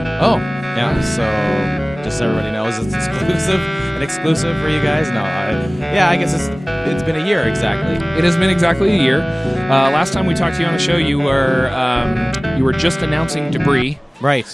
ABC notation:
X:1
M:4/4
L:1/16
Q:"Swing 16ths" 1/4=104
K:Edor
V:1 name="FM electric piano"
z [C,G,A,B,F]4 z [C,G,A,B,E]2 z2 [D,F,A,CF]4 z [D,F,A,CF] | z3 [D,G,A,B,F]3 [D,E,G,B,E]6 z [D,E,G,B,E]3 | z [C,G,A,B,F]4 z [C,G,A,B,F]2 z2 [D,F,A,CF]4 z [D,F,A,CF] | z3 [D,G,A,B,EF]3 [D,E,G,B,DE]6 z [D,E,G,B,E]3 |
z [C,G,A,B,F]4 z [C,G,A,B,F]2 z2 [D,F,A,CF]4 z [D,F,A,CF] | z3 [D,G,A,B,F]3 [D,E,G,B,E]6 z [D,E,G,B,DE]3 |]
V:2 name="Tenor saxophone" clef=bass
E,2 F,2 F, G, A,2 F,4 C, D, E,2- | E,2 F,2 F, G, A,2 G,4 F, E, G,2- | G,2 F,2 F,2 E,2 D,4 C, z E,2- | E, F, A,3 G, A, G,4- G, C, D, E,2- |
E,2 F,2 F, G, A,2 F,4 C, D, E,2- | E,2 F,2 F, G, A,2 G,4 D, z F,2 |]
V:3 name="Fingered electric bass" clef=bass
A,,,3 z3 E,,2 D,, D, z D,, D,, z ^G,,, z | G,,, z2 G,,, B,,,2 E,,,4 B,,,2 z2 A,,, ^A,,, | A,,,3 z3 E,,2 D,, D, z D,, D,, z ^G,,, z | G,,, z2 G,,, B,,,2 E,,,4 G,,, A,,, B,,, G,,, z A,,, |
A,,,3 z3 E,,2 D,, D, z D,, D,, z ^G,,, z | G,,, z2 G,,, B,,,2 E,,,4 B,,,2 z2 A,,, ^A,,, |]